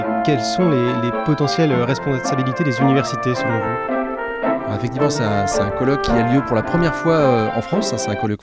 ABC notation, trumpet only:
X:1
M:3/4
L:1/16
Q:1/4=109
K:Aphr
V:1 name="Trumpet"
F4 E6 G2 | [K:F] A B c2 d2 c2 d e d2 | c B A2 G A B2 A G z2 | A B F2 G A G2 F2 E D |
D4 C6 z2 |]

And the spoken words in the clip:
et quelles sont les, les potentielles responsabilités des universités selon vous? Alors effectivement, c'est un, colloque qui a lieu pour la première fois euh, en France. c'est un colloque